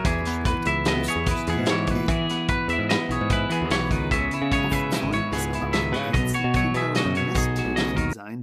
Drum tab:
HH |xxxxxxxxxx|xxxxxxxxxx|xxxxxxxxxx|xxxxxxxxxx|
SD |----o---o-|-o--o---o-|----o-o-oo|----o--oo-|
BD |o-o---o--o|o-o---o--o|o-oo------|o-o---o--o|